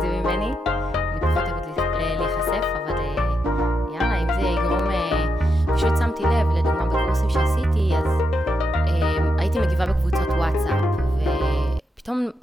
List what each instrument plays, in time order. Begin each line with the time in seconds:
Already playing: fm bass G#1, steel pan D#4 G#4 A#4 G#5
0.24 steel pan D#4 G#4 C5
0.66 fm bass F#1, steel pan D#4 G#4 C5 F5
0.94 fm bass F1, steel pan D#5
1.21 fm bass D#2, steel pan F4 G#4 C5
1.35 fm bass F1, steel pan F4 G#4 C5 F5
1.77 fm bass F1, steel pan F4 G#4 C5 D#5
1.86 steel pan D#5
1.93 steel pan D#5
2.01 steel pan D#5
2.09 steel pan D#5
2.16 steel pan F4 G#4 C5 D#5
2.25 steel pan D#5
2.32 steel pan D#5
2.40 steel pan D#5
2.47 steel pan F4 G#4 A#4 D#5
2.62 steel pan D#5
2.88 fm bass F1, steel pan F4 G#4 C5
3.17 fm bass A#1, steel pan D5
3.44 fm bass G#1, steel pan D4 F4 A#4
3.58 fm bass A#1, steel pan D4 F4 A#4
4.00 fm bass A#1, steel pan D4 F4 A#4 G5
4.29 steel pan F5
4.41 steel pan D4 F4 A#4
4.57 steel pan D5
4.65 steel pan D5
4.69 steel pan D4 F4 A#4 D5
4.79 steel pan D5
4.86 steel pan D5
4.94 steel pan D5
5.00 steel pan D5
5.11 fm bass A#1, steel pan D4 F4 G#4 D#5
5.41 fm bass D#2
5.67 fm bass C2, steel pan D#4 G4 A#4
5.81 fm bass D#2, steel pan D#4 G4 A#4
6.23 fm bass D#2, steel pan D#4 G4 A#4
6.65 steel pan D#4 G4 A#4
6.80 fm bass A#1
6.93 steel pan D#4 G4 C5
7.08 fm bass C2
7.34 fm bass D2, steel pan D#4 G4 C5
7.63 fm bass D#2
7.90 steel pan D#4 G4 A#4
8.04 fm bass D#2, steel pan D#4 G4 C5
8.20 steel pan A#4
8.33 steel pan C5
8.46 fm bass A#1, steel pan D#4 G4 A#4 D5
8.60 steel pan D#5
8.74 fm bass D#2, steel pan F5
9.02 steel pan D#4 G4 A#4 D#5
9.16 fm bass D#2, steel pan D#4 G4 A#4
9.56 fm bass D2, steel pan C5
9.87 fm bass C2
10.13 steel pan D#4 G4 C5
10.28 fm bass C2, steel pan D#4 G4 C5
10.54 steel pan G#4
10.69 fm bass G2, steel pan D#4 G4 C5
10.83 steel pan F4
10.98 fm bass C2
11.26 steel pan D#4 F4 G4 C5
11.40 fm bass C2, steel pan D#4 G4 C5